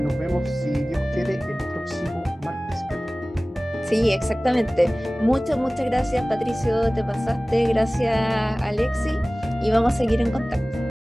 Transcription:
Already playing: nylon-string guitar G2 G3 A#3 E4, clarinet C5
0.07 upright bass C2, cajon bass, cajon slap
0.29 upright bass C2, nylon-string guitar C3 G3 A#3 E4, cajon bass, cajon slap
0.45 cajon slap
0.60 nylon-string guitar G3 A#3 E4, cajon slap
0.73 upright bass C2, cajon bass, cajon slap
0.94 upright bass C2, nylon-string guitar G2, clarinet D5, cajon bass, cajon slap
1.12 nylon-string guitar G3 A#3 E4
1.25 cajon slap
1.38 upright bass E2, clarinet D#5, cajon bass
1.60 upright bass F2, nylon-string guitar F3 C4 D#4 G#4, cajon bass, cajon slap
1.91 nylon-string guitar C4 D#4 G#4, clarinet D5, cajon slap
2.03 upright bass F2, cajon bass, cajon slap
2.08 clarinet F5
2.25 upright bass F2, nylon-string guitar C3, clarinet G5, cajon bass
2.42 nylon-string guitar C4 D#4 G#4, clarinet G#5, cajon slap
2.56 cajon slap
2.69 upright bass F2, clarinet G5, cajon bass, cajon slap
2.90 upright bass F2, nylon-string guitar F3 C4 D#4 G#4, clarinet D#5, cajon bass
3.08 cajon slap
3.22 nylon-string guitar C4 D#4 G#4, cajon slap
3.34 upright bass F2, cajon bass, cajon slap
3.55 upright bass F2, nylon-string guitar C3, clarinet D5, cajon bass, cajon slap
3.73 nylon-string guitar C4 D#4 G#4
3.88 cajon slap
4.00 upright bass C2, clarinet E5, cajon bass
4.21 upright bass D2, nylon-string guitar D3 C4 F4 A4, cajon bass, cajon slap
4.40 cajon slap
4.52 nylon-string guitar C4 F4 A4, clarinet D5, cajon slap
4.65 upright bass D2, clarinet F5, cajon bass, cajon slap
4.86 upright bass D2, nylon-string guitar A2 C4 F4 A4, clarinet D5, cajon bass
5.04 nylon-string guitar C4 F4 A4, cajon slap
5.19 clarinet D5, cajon slap
5.31 upright bass D2, clarinet E5, cajon bass, cajon slap
5.52 upright bass G1, nylon-string guitar G2 F3 B3 D4, clarinet F5, cajon bass
5.70 cajon slap
5.84 cajon slap
5.96 upright bass G1, nylon-string guitar F3 B3 D4, cajon bass, cajon slap
6.17 upright bass G1, nylon-string guitar D3, clarinet G5, cajon bass, cajon slap
6.49 nylon-string guitar F3 B3 D4, cajon slap
6.61 upright bass B1, clarinet G#5, cajon bass
6.82 upright bass C2, nylon-string guitar C3 G3 A#3 D#4, clarinet G5, cajon bass, cajon slap
7.13 nylon-string guitar G3 A#3 D#4, cajon slap
7.26 upright bass C2, cajon bass, cajon slap
7.47 upright bass C2, nylon-string guitar G2, clarinet G5, cajon bass
7.65 nylon-string guitar G3 A#3 D#4, cajon slap
7.79 cajon slap
7.91 upright bass C2, clarinet G#5, cajon bass, cajon slap
8.12 upright bass C2, nylon-string guitar C3 G3 A#3 D#4, clarinet G5, cajon bass
8.30 cajon slap
8.44 nylon-string guitar G3 A#3 D#4, cajon slap
8.56 upright bass C2, cajon bass, cajon slap
8.78 upright bass C2, nylon-string guitar G2, clarinet D#5, cajon bass, cajon slap
8.95 nylon-string guitar G3 A#3 D#4
9.09 cajon slap
9.21 upright bass G2, clarinet F5, cajon bass
9.43 upright bass C2, nylon-string guitar C3 G3 A#3 D#4, cajon bass, cajon slap
9.74 nylon-string guitar G3 A#3 D#4, cajon slap
9.87 upright bass C2, cajon bass, cajon slap
10.08 upright bass C2, nylon-string guitar G2, clarinet D5, cajon bass
10.25 nylon-string guitar G3 A#3 D#4, clarinet C5, cajon slap
10.39 clarinet D#5, cajon slap
10.52 upright bass C2, clarinet C5, cajon bass, cajon slap
10.73 upright bass C2, nylon-string guitar C3 G3 A#3 D#4, cajon bass

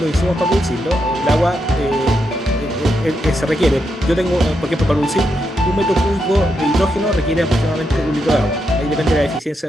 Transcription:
Already playing: clean electric guitar D5
0.00 steel-string acoustic guitar E3 G3 B3 E4
0.06 snare
0.13 upright bass E2, steel-string acoustic guitar G2 D3 E3 G3 B3 E4, kick, snare
0.36 steel-string acoustic guitar E3 G3 B3 E4, clean electric guitar A5, muted upright bass stroke, snare
0.45 snare
0.52 upright bass E2, steel-string acoustic guitar E3 G3 B3 E4, clean electric guitar F#5, kick, snare, hi-hat pedal
0.75 steel-string acoustic guitar E3 G3 B3 E4, muted upright bass stroke, snare
0.91 upright bass D2, steel-string acoustic guitar D3 F#3 A3 B3 F#4, clean electric guitar A5, kick, snare
1.14 upright bass F#2, steel-string acoustic guitar A3 B3 F#4, clean electric guitar A5, snare
1.22 snare
1.29 upright bass A2, steel-string acoustic guitar F#3 A3 B3 F#4, kick, snare, hi-hat pedal
1.52 steel-string acoustic guitar A3 B3 F#4, clean electric guitar F#5, muted upright bass stroke, snare
1.61 snare
1.68 upright bass C3, steel-string acoustic guitar D3 F#3 A3 B3 F#4, kick, snare
1.92 steel-string acoustic guitar A3 B3 F#4, clean electric guitar A5, muted upright bass stroke, snare
1.99 snare
2.07 upright bass A2, steel-string acoustic guitar F#3 A3 B3 F#4, kick, snare, hi-hat pedal
2.31 steel-string acoustic guitar A3 B3 F#4, clean electric guitar D5, muted upright bass stroke, snare
2.39 snare
2.46 upright bass D2, steel-string acoustic guitar D3 F#3 A3 B3 F#4, kick, snare
2.69 upright bass F#2, steel-string acoustic guitar A3 B3 F#4, snare
2.77 snare
2.85 upright bass A2, steel-string acoustic guitar F#3 A3 B3 F#4, kick, snare, hi-hat pedal
3.08 steel-string acoustic guitar A3 B3 F#4, muted upright bass stroke, snare
3.16 snare
3.24 upright bass C3, steel-string acoustic guitar D3 F#3 A3 B3 F#4, kick, snare
3.47 steel-string acoustic guitar A3 B3 F#4, muted upright bass stroke, snare
3.55 snare
3.63 upright bass B1, steel-string acoustic guitar F#3 A3 B3 F#4, kick, snare, hi-hat pedal
3.85 steel-string acoustic guitar A3 B3 F#4, muted upright bass stroke, snare
4.01 upright bass A1, steel-string acoustic guitar A2 F#3 A3 C#4 E4, kick, snare
4.24 upright bass C#2, steel-string acoustic guitar A3 C#4 E4, snare
4.32 snare
4.39 upright bass E2, steel-string acoustic guitar F#3 A3 C#4 E4, kick, snare, hi-hat pedal
4.63 steel-string acoustic guitar A3 C#4 E4, muted upright bass stroke, snare
4.71 snare
4.79 upright bass G2, steel-string acoustic guitar A2 F#3 A3 C#4 E4, kick, snare
5.02 steel-string acoustic guitar A3 C#4 E4, clean electric guitar A5, muted upright bass stroke, snare
5.10 snare
5.18 upright bass F#1, steel-string acoustic guitar F#3 A3 C#4 E4, clean electric guitar F#5, kick, snare, hi-hat pedal
5.40 steel-string acoustic guitar A3 C#4 E4, muted upright bass stroke, snare
5.57 upright bass G1, steel-string acoustic guitar G2 D3 E3 G3 B3 E4, clean electric guitar A5, kick, snare
5.80 upright bass B1, steel-string acoustic guitar E3 G3 B3 E4, clean electric guitar A5, snare
5.88 snare
5.95 upright bass D2, steel-string acoustic guitar E3 G3 B3 E4, kick, snare, hi-hat pedal
6.19 steel-string acoustic guitar E3 G3 B3 E4, clean electric guitar F#5, muted upright bass stroke, snare
6.28 snare
6.35 upright bass E2, steel-string acoustic guitar G2 D3 E3 G3 B3 E4, kick, snare
6.58 steel-string acoustic guitar E3 G3 B3 E4, clean electric guitar A5, muted upright bass stroke, snare
6.66 snare
6.73 upright bass D2, steel-string acoustic guitar E3 G3 B3 E4, kick, snare, hi-hat pedal
6.97 steel-string acoustic guitar E3 G3 B3 E4, clean electric guitar D5, muted upright bass stroke, snare
7.05 snare
7.12 upright bass D2, steel-string acoustic guitar D3 A3 B3 F#4, kick, snare
7.35 upright bass F#2, steel-string acoustic guitar A3 B3 F#4, snare
7.44 snare
7.51 upright bass A2, steel-string acoustic guitar D3 A3 B3 F#4, kick, snare, hi-hat pedal
7.74 steel-string acoustic guitar A3 B3 F#4, muted upright bass stroke, snare
7.90 upright bass C3, steel-string acoustic guitar D3 A3 B3 F#4, kick, snare
8.13 steel-string acoustic guitar A3 B3 F#4, muted upright bass stroke, snare
8.21 snare
8.29 upright bass G#1, steel-string acoustic guitar D3 A3 B3 F#4, clean electric guitar F#5, kick, snare, hi-hat pedal
8.43 clean electric guitar D5
8.52 steel-string acoustic guitar A3 B3 F#4, muted upright bass stroke, snare
8.56 clean electric guitar F#5, snare
8.68 upright bass A1, steel-string acoustic guitar A2 E3 A3 C#4 F#4, clean electric guitar E5, kick, snare
8.82 clean electric guitar F#5
8.91 upright bass C#2, steel-string acoustic guitar C#4 F#4, snare
8.95 steel-string acoustic guitar A3, clean electric guitar E5
8.99 snare
9.07 upright bass E2, steel-string acoustic guitar E3 A3 C#4 F#4, clean electric guitar F#5, kick, snare, hi-hat pedal
9.21 clean electric guitar E5
9.30 steel-string acoustic guitar A3 C#4 F#4, muted upright bass stroke, snare
9.34 clean electric guitar F#5

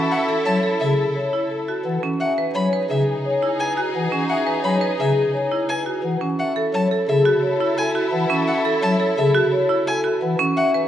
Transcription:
Already playing: marimba C#4, string section E4 A4
0.11 vibraphone E5, violin F#5
0.29 marimba A4
0.45 pipe organ F#3, vibraphone C#5, violin A5
0.63 marimba A4
0.80 pipe organ C#3, vibraphone G#4, violin E5
1.15 vibraphone C#5
1.33 marimba E4
1.50 vibraphone A4
1.68 marimba F#4
1.85 pipe organ E3, vibraphone F#5
2.03 marimba C#4
2.20 string section D#4 G#4, vibraphone E5, violin F#5
2.38 marimba B4
2.55 pipe organ F#3, vibraphone C#5, violin B5
2.73 marimba B4
2.89 pipe organ C#3, vibraphone G#4, violin E5
3.25 vibraphone C#5
3.42 marimba E4
3.59 vibraphone B4, violin G#5
3.77 marimba F#4
3.95 pipe organ E3, vibraphone F#5
4.12 marimba C#4
4.29 vibraphone E5, violin F#5
4.47 marimba B4
4.64 pipe organ F#3, vibraphone C#5, violin B5
4.81 marimba B4
4.99 pipe organ C#3, vibraphone G#4, violin E5
5.34 vibraphone C#5
5.52 marimba E4
5.69 vibraphone B4, violin G#5
5.86 marimba F#4
6.04 pipe organ E3, vibraphone F#5
6.21 marimba C#4
6.38 string section E4 A4, vibraphone E5, violin F#5
6.56 marimba A4
6.74 pipe organ F#3, vibraphone C#5, violin A5
6.91 marimba A4
7.08 pipe organ C#3, vibraphone G#4, violin E5
7.25 marimba F#4
7.42 vibraphone C#5
7.60 marimba E4
7.77 vibraphone A4, violin G#5
7.95 marimba F#4
8.12 pipe organ E3, vibraphone F#5
8.30 marimba C#4
8.47 vibraphone E5, violin F#5
8.65 marimba A4
8.82 pipe organ F#3, vibraphone C#5, violin A5
9.00 marimba A4
9.17 pipe organ C#3, vibraphone G#4, violin E5
9.34 marimba F#4
9.52 vibraphone C#5
9.69 marimba E4
9.87 vibraphone A4, violin G#5
10.04 marimba F#4
10.22 pipe organ E3, vibraphone F#5
10.39 marimba C#4
10.57 string section D#4 G#4, vibraphone E5, violin F#5
10.74 marimba B4

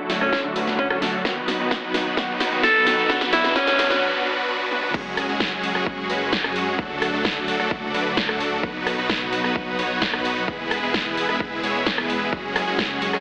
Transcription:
Already playing: supersaw synth D2 A2 F#3 A3 D4 F#4 A4, riser
0.09 grand piano D3 F#3 A3 F#4, snare, open hi-hat
0.21 supersaw synth F#3 A3 D4 F#4 A4, alto saxophone C#4, cross-stick
0.33 kick, snare
0.44 grand piano D3 F#3 A3 F#4
0.56 supersaw synth F#3 A3 D4 F#4 B4, open hi-hat
0.67 snare
0.78 grand piano D3 F#3 A3 F#4, alto saxophone C#4, kick
0.90 supersaw synth F#3 A3 D4 F#4 A4, alto saxophone C#4, cross-stick
1.01 grand piano D3 F#3 A3 F#4, snare, open hi-hat
1.24 supersaw synth B2 F#3 B3 D#4 F#4 B4, grand piano D#3 F#3 B3 F#4, kick, snare
1.48 snare, open hi-hat
1.59 grand piano D#3 F#3 B3 D#4, supersaw synth F#3 B3 D#4 F#4 B4
1.71 kick, snare
1.94 grand piano D#3 F#3 B3 F#4, snare, open hi-hat
2.06 supersaw synth F#3 B3 D#4 F#4 B4
2.17 grand piano D#3 F#3 B3 F#4, supersaw synth B3 B4, kick, snare
2.40 snare, open hi-hat
2.51 grand piano D#3 F#3 B3 D#4, supersaw synth F#3 B3 D#4 F#4 B4
2.63 alto saxophone A4, kick, snare
2.86 grand piano D#3 F#3 B3 F#4, snare, open hi-hat
2.98 supersaw synth F#3 B3 D#4 F#4 B4
3.09 supersaw synth E2 F#3 G#3 B3 D4 F#4 B4, grand piano D3 F#3 B3 F#4, kick, snare, noise sweep
3.21 snare
3.33 alto saxophone E4, snare, open hi-hat
3.44 grand piano D3 F#3 B3 D4, supersaw synth F#3 B3 D4 F#4 B4, snare
3.55 grand piano D3 F#3 B3 F#4, supersaw synth F#3 B3 D4 F#4 B4, alto saxophone C#4, kick, snare
3.67 snare
3.79 snare, open hi-hat
3.90 grand piano D3 F#3 B3 D4, supersaw synth F#3 B3 D4 F#4 B4, snare
4.02 supersaw synth F#3 B3 D4 F#4 B4
4.25 supersaw synth F#3 B3 D4 F#4 B4
4.48 supersaw synth F#3 B3 D4 F#4 B4
4.71 supersaw synth F#3 B3 D4 F#4 B4, high tom
4.83 mid tom
4.94 detuned saw bass F#1, supersaw synth F#3 G#3 C#4 G#4 F#5 C#6, kick, crash
5.17 cross-stick, open hi-hat
5.29 detuned saw bass F#1, supersaw synth F#3 G#3 C#4 F#4 G#4
5.40 kick, snare
5.63 open hi-hat
5.75 detuned saw bass F#1, supersaw synth F#3 G#3 C#4 F#4 G#4, cross-stick
5.87 kick
6.10 detuned saw bass F#1, supersaw synth F#3 G#3 C#4 F#4 B4, open hi-hat
6.33 kick, snare
6.44 detuned saw bass F#2, supersaw synth F#3 G#3 C#4 F#4 G#4, cross-stick
6.56 open hi-hat
6.79 detuned saw bass D2, supersaw synth F#3 A3 D4 F#4 A4 D6, kick
7.02 cross-stick, open hi-hat
7.13 detuned saw bass D2, supersaw synth F#3 A3 D4 F#4 A4
7.25 kick, snare
7.48 open hi-hat
7.60 detuned saw bass D2, supersaw synth F#3 A3 D4 F#4 A4, cross-stick
7.71 kick
7.94 detuned saw bass D2, supersaw synth F#3 A3 D4 F#4 B4, open hi-hat
8.17 kick, snare
8.29 detuned saw bass D2, supersaw synth F#3 A3 D4 F#4 A4, cross-stick
8.40 open hi-hat
8.63 detuned saw bass B1, supersaw synth F#3 B3 D#4 F#4 B4 D#6, kick
8.87 cross-stick, open hi-hat
8.98 detuned saw bass B1, supersaw synth F#3 B3 D#4 F#4 B4
9.10 kick, snare
9.33 open hi-hat
9.44 detuned saw bass B1, supersaw synth F#3 B3 D#4 F#4 B4, cross-stick
9.56 kick
9.79 detuned saw bass B1, supersaw synth F#3 B3 D#4 F#4 C#5, open hi-hat
10.02 kick, snare
10.13 detuned saw bass B1, supersaw synth F#3 B3 D#4 F#4 B4, cross-stick
10.25 open hi-hat
10.48 detuned saw bass E1, supersaw synth G#3 B3 G#4 G#5 E6, kick
10.71 cross-stick, open hi-hat
10.83 detuned saw bass E1, supersaw synth G#3 B3 E4 G#4 B4
10.94 kick, snare
11.17 open hi-hat
11.29 detuned saw bass E1, supersaw synth G#3 B3 E4 G#4 B4, cross-stick
11.40 kick
11.63 detuned saw bass E1, supersaw synth G#3 B3 E4 G#4 C#5, open hi-hat
11.86 kick, snare
11.98 detuned saw bass E1, supersaw synth G#3 B3 E4 G#4 B4, cross-stick
12.10 open hi-hat
12.33 detuned saw bass F#1, supersaw synth F#3 G#3 C#4 F#4 G#4 F#5 C#6, kick
12.56 cross-stick, open hi-hat
12.67 detuned saw bass F#1, supersaw synth F#3 G#3 C#4 F#4 G#4
12.79 kick, snare
13.02 open hi-hat
13.13 detuned saw bass F#1, supersaw synth F#3 G#3 C#4 F#4 G#4, cross-stick

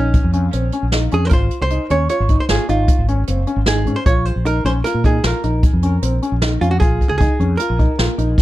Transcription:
Already playing: fretless electric bass A#1, hollow-body jazz guitar C#4, grand piano D#4
0.14 kick, closed hi-hat
0.24 fretless electric bass F2
0.33 grand piano C#4, closed hi-hat
0.53 fretless electric bass A#1, grand piano C4, closed hi-hat
0.72 grand piano C#4, closed hi-hat
0.82 fretless electric bass A#1
0.92 grand piano D#4, snare, closed hi-hat
1.11 fretless electric bass F2, grand piano C#4, hollow-body jazz guitar G#4, closed hi-hat
1.25 hollow-body jazz guitar A#4 C5
1.30 fretless electric bass G#1, grand piano F4, hollow-body jazz guitar A#4 C5, kick, closed hi-hat
1.51 closed hi-hat
1.61 fretless electric bass C2, hollow-body jazz guitar C5
1.70 grand piano D#4, closed hi-hat
1.90 fretless electric bass D#2, grand piano C#4, hollow-body jazz guitar C#5, closed hi-hat
2.09 grand piano F4, hollow-body jazz guitar C#5, closed hi-hat
2.20 fretless electric bass G#1
2.29 grand piano D#4, kick, closed hi-hat
2.40 hollow-body jazz guitar C5
2.49 fretless electric bass G#1, grand piano F4, hollow-body jazz guitar G#4, snare, closed hi-hat
2.69 fretless electric bass G#1, grand piano D#4, hollow-body jazz guitar F4, closed hi-hat
2.88 kick, closed hi-hat
2.98 fretless electric bass G#1
3.08 grand piano C#4, closed hi-hat
3.27 fretless electric bass F#1, grand piano C4, closed hi-hat
3.47 grand piano C#4, closed hi-hat
3.56 fretless electric bass G#1
3.66 grand piano D#4, hollow-body jazz guitar G#4, snare, closed hi-hat
3.86 fretless electric bass G#2, grand piano C#4, closed hi-hat
3.96 hollow-body jazz guitar C5
4.06 fretless electric bass A#1, grand piano F4, hollow-body jazz guitar C#5, kick, closed hi-hat
4.25 hollow-body jazz guitar C5, closed hi-hat
4.36 fretless electric bass A#1
4.45 grand piano D#4, hollow-body jazz guitar A#4, closed hi-hat
4.64 fretless electric bass A#1, grand piano C#4, hollow-body jazz guitar C5, snare, closed hi-hat
4.84 grand piano F4, hollow-body jazz guitar A#4, snare, closed hi-hat
4.94 fretless electric bass A#2
5.04 grand piano D#4, hollow-body jazz guitar G#4, kick, closed hi-hat
5.24 fretless electric bass A#1, grand piano F4, hollow-body jazz guitar A#4, snare, closed hi-hat
5.43 fretless electric bass A#1, grand piano D#4, closed hi-hat
5.63 kick, closed hi-hat
5.73 fretless electric bass F2
5.82 grand piano C#4, closed hi-hat
6.02 fretless electric bass A#1, grand piano C4, closed hi-hat
6.22 grand piano C#4, closed hi-hat
6.32 fretless electric bass A#1
6.42 grand piano D#4, snare, closed hi-hat
6.61 fretless electric bass F2, grand piano C#4, hollow-body jazz guitar F4, closed hi-hat
6.71 hollow-body jazz guitar F#4
6.80 fretless electric bass A#1, grand piano F4, hollow-body jazz guitar G#4, kick, closed hi-hat
7.01 kick, closed hi-hat
7.09 fretless electric bass C#2, hollow-body jazz guitar G#4
7.18 grand piano D#4, hollow-body jazz guitar G#4, kick, closed hi-hat
7.39 fretless electric bass F2, grand piano C#4, closed hi-hat
7.57 grand piano F4, hollow-body jazz guitar A#4, closed hi-hat
7.70 fretless electric bass A#1
7.79 grand piano D#4, kick, closed hi-hat
7.99 fretless electric bass A#1, grand piano F4, snare, closed hi-hat
8.18 fretless electric bass A#1, grand piano D#4, closed hi-hat
8.38 kick, snare, closed hi-hat

